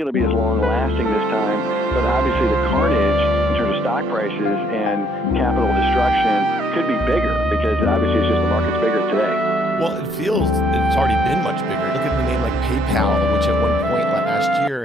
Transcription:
0.14 G3 C4
0.19 D2 D3 F3 A3 C4 D4 E4 F4 G4
0.27 A4
0.63 B4
1.05 C2 A4
1.47 C5
1.91 C2
2.34 C2
2.70 G3 C4
2.74 D2 D5 E5
2.78 F4 B4
3.62 D2
4.46 F5
4.86 G5
5.24 G3 C4
5.29 C2 C3 G3 A#3 D#4 F4 G4 G5
5.36 A#4
6.16 A#1
6.60 D#5
7.00 A#1
7.42 D2
7.80 G3 B3 F#4 A4
7.84 E2 E3 B3 D4 F#4 D5
7.88 F#4 A4
8.70 E2 D5
9.13 E5
10.34 G3 C4
10.39 D2 D3 E3 F3 A3 C4 D4 E4 G4 G5
10.46 A4
11.26 C2
11.69 E5
12.11 C2
12.53 C2
12.90 G3 C4 A4
12.96 D2 F3 D4 D5
13.02 B4
13.81 D2 E5
14.26 F5

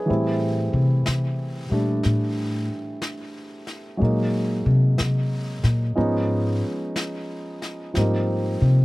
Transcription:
Already playing: G#3 B3 D4 G#4 C#5
0.06 E3 G3 A3 C4, brush sweep
0.10 A2 E4
0.73 C3
1.06 C3, brush sweep, snare
1.70 A#2 G3 A3 D4
2.03 A2, brush sweep, snare
3.02 brush sweep, snare
3.67 snare
3.97 F#3 G#3 A#3, brush sweep
4.02 A#2 D#4
4.66 C3
4.98 C3, brush sweep, snare
5.63 A#2, snare
5.96 G#2 F3 G#3 B3 C#4 D#4, brush sweep
6.96 brush sweep, snare
7.62 snare
7.94 G#2 F3 G3 A#3 C4, brush sweep, snare
7.98 D#4
8.62 C3

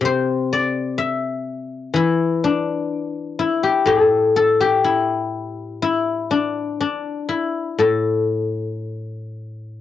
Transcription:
Already playing: E3 A4 D5
0.01 C3
0.05 C5
0.53 D5
0.98 E5
1.94 E3 E4
2.44 D4
3.39 E4
3.63 G4
3.86 A2 A4
4.36 A4
4.61 G4
4.84 E4
5.82 E4
6.31 D4
6.80 D4
7.29 E4
7.79 A2 A4

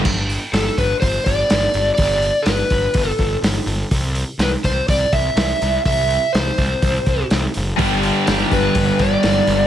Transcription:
0.05 G1, kick, crash
0.30 open hi-hat
0.53 G1 A4, snare, open hi-hat
0.77 G1 B4, kick, open hi-hat
1.01 G1 C5, kick, open hi-hat
1.24 G1 D5, kick, open hi-hat
1.50 G1, snare, open hi-hat
1.74 G1, open hi-hat
1.95 D5, kick, open hi-hat
1.99 G1
2.22 open hi-hat
2.43 G1 B4, snare, open hi-hat
2.70 G1, kick, open hi-hat
2.94 G1, kick, open hi-hat
3.10 A4
3.19 G1, kick, open hi-hat
3.43 G1, snare, open hi-hat
3.66 G1, open hi-hat
3.91 C2, kick, open hi-hat
4.15 open hi-hat
4.39 C2 B4, snare, open hi-hat
4.64 C2 C5, kick, open hi-hat
4.88 C2 D5, kick, open hi-hat
5.12 C2 E5, kick, open hi-hat
5.37 C2, snare, open hi-hat
5.62 C2, open hi-hat
5.85 C2 E5, kick, open hi-hat
6.10 open hi-hat
6.33 C2 C5, snare, open hi-hat
6.58 C2, kick, open hi-hat
6.82 C2, kick, open hi-hat
7.06 C2, kick, open hi-hat
7.30 C2, snare, open hi-hat
7.54 F#1, open hi-hat
7.77 G1 G2 D3 G3 B3 D4 G4, kick, open hi-hat
7.81 B3 D5
8.03 open hi-hat
8.26 G1 G4, snare, open hi-hat
8.51 G1 B4, kick, open hi-hat
8.75 G1, kick, open hi-hat
8.99 G1 D5, kick, open hi-hat
9.23 G1, snare, open hi-hat
9.47 G1, open hi-hat

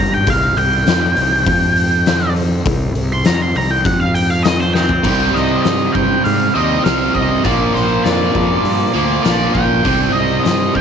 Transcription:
Already playing: G2
0.00 A#5
0.14 G5
0.27 C2 F5, kick, open hi-hat
0.57 C2 G5, open hi-hat
0.87 F2, snare, open hi-hat
1.16 C2, open hi-hat
1.46 F2, kick, open hi-hat
1.76 open hi-hat
2.06 snare, open hi-hat
2.36 open hi-hat
2.65 C2, kick, open hi-hat
2.95 C2, open hi-hat
3.13 C6
3.25 F2 A#5, snare, open hi-hat
3.42 C6
3.55 C2 A#5, open hi-hat
3.71 G5
3.85 F2 F#5, kick, open hi-hat
4.00 F5
4.14 G5, open hi-hat
4.30 F5
4.43 D#5, snare, open hi-hat
4.60 C5
4.73 C5 G5, snare
4.89 floor tom
5.03 C2 C3 G3 C4, kick, crash
5.34 C2 D#5, snare
5.63 G2 D#5, snare, open hi-hat
5.92 G2 G5, kick
6.24 G#2 F5, open hi-hat
6.54 D#2 C3 G3 C4 D#5
6.84 C2 C3 G3 C4 F5, snare, open hi-hat
7.14 C2 D#5, kick
7.44 A#1 A#2 F3 A#3 D5, kick, open hi-hat
7.74 A#1 C5, snare
8.04 F2 D5, snare, open hi-hat
8.35 F2, kick
8.64 G2, open hi-hat
8.94 D2 A#2 F3 A#3
9.23 A#1 A#2 F3 A#3 D5, snare, open hi-hat
9.54 A#1 G5, kick
9.83 C2 C3 G3 C4, kick, open hi-hat
10.12 C2 D#5
10.44 G2 D#5, snare, open hi-hat
10.75 G2 G5, kick

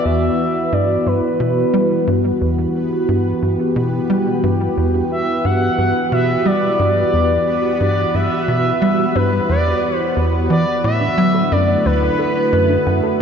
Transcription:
Already playing: E3 B3 F#4
0.05 E2 B3 B4 E5
0.72 G2 D5
1.06 G2 B4
1.40 B2 G4
1.73 G3
2.07 G2
2.41 E2
3.08 G2
3.42 G2
3.76 B2
4.10 G3
4.43 G2
4.77 E2
5.12 E5
5.45 G2 F#5
5.78 G2
6.12 B2 E5
6.45 G3 D5
6.79 G2
7.13 E2
7.80 G2 D5
8.14 G2 E5
8.48 B2
8.82 G3
9.15 G2 B4
9.49 E2 D5
9.97 C5
10.16 E2
10.50 E3 D5
10.84 A2 D3 D5 E5
11.01 D4
11.14 A3
11.18 F#3 F#5
11.27 E4
11.35 A4
11.52 F#2 D5
11.68 D5
11.85 D2 D4 B4
12.02 F#5
12.19 A4
12.52 F#2 D5
12.70 D4
12.86 F#2 F#5
13.04 A4

